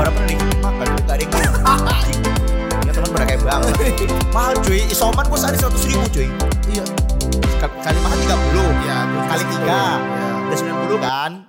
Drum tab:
CC |----------------|----------------|----------------|----------------|
HH |xxxxxx-xxxxxxxxx|xxxxxx-xxxxxxxxx|xxxxxx-xxxxxxxxx|xxxxxx-xxxxxxxxx|
SD |----------------|----------------|----------------|----------------|
BD |o---o---o---o---|o---o---o---o---|o---o---o---o---|o---o---o---o---|

CC |----x-----------|----------------|
HH |----------------|----------------|
SD |o---------------|----------------|
BD |o---o-----------|----------------|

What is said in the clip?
harapkan ada yang kirimin makan tapi nggak ada yang ngirim anjing punya teman pada kayak bangsa tuh mahal cuy isoman gue sehari seratus ribu cuy iya. Sekali, kali makan 30. Iya, gua juga Kali. 3. Iya. Udah 90 kan?